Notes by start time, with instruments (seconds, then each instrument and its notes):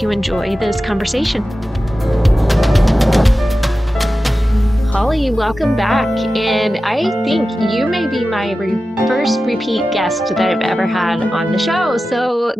Already playing: nylon-string guitar E3 G3 E4 G4, upright piano C5
0.04 nylon-string guitar C3
0.32 nylon-string guitar G4, upright piano E5
0.59 nylon-string guitar F3, upright piano A4 F5
0.89 nylon-string guitar F4
1.17 nylon-string guitar A3
1.45 nylon-string guitar C4
1.72 nylon-string guitar C3
2.00 nylon-string guitar F4, upright piano A4 C5
2.28 nylon-string guitar F3
2.56 nylon-string guitar F4, upright piano D5
2.62 upright piano E5
2.70 upright piano D5
2.83 nylon-string guitar A3
3.03 upright piano D5
3.11 nylon-string guitar C4, upright piano C5
3.39 nylon-string guitar F3, upright piano D5
3.68 nylon-string guitar F4
3.95 nylon-string guitar E3, upright piano G#4 E5
4.24 nylon-string guitar G#4
4.50 nylon-string guitar G#3
4.77 nylon-string guitar C4
4.92 nylon-string guitar D4
5.07 nylon-string guitar B2
5.34 nylon-string guitar G#4
5.62 string section A2 E3 C4 A4, nylon-string guitar A2, upright piano B4 D5
5.90 nylon-string guitar A3, felt piano C4, upright piano B4 C5 E5
6.18 nylon-string guitar B4
6.47 nylon-string guitar B4, upright piano B4 C5 G5
7.01 nylon-string guitar A3, upright piano F5
7.06 upright piano A4 C5
7.29 string section F2 F3 A4, nylon-string guitar F3 A3 C4 F4 A4
7.57 nylon-string guitar A3, clarinet E5
7.86 nylon-string guitar F4, clarinet C5
8.14 nylon-string guitar A4, clarinet B4
8.42 nylon-string guitar F4, clarinet A4
8.69 nylon-string guitar A3
8.97 string section D2 D3 F4 C5, nylon-string guitar D3 A3 C4 F4 C5, felt piano G4, upright piano C5 F5 A5
9.24 nylon-string guitar A3, upright piano C5 G5
9.53 nylon-string guitar F4
9.78 nylon-string guitar C5, felt piano D5, upright piano F5
10.00 felt piano F5
10.07 nylon-string guitar F4, upright piano D5
10.17 upright piano C5 D5, felt piano G5
10.36 nylon-string guitar A3, upright piano A4 B4 E5
10.63 string section E2 E3 A4 B4, nylon-string guitar E3 A3 E4 A4
10.92 nylon-string guitar A3, clarinet A4
11.19 nylon-string guitar E3 G#3 E4 G#4 B4, string section G#4, clarinet B4
11.47 nylon-string guitar G#3
11.76 nylon-string guitar G#4, clarinet B4
12.04 nylon-string guitar B4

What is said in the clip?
you enjoy this conversation. Holly, welcome back. And I think you may be my re- first repeat guest that I've ever had on the show. So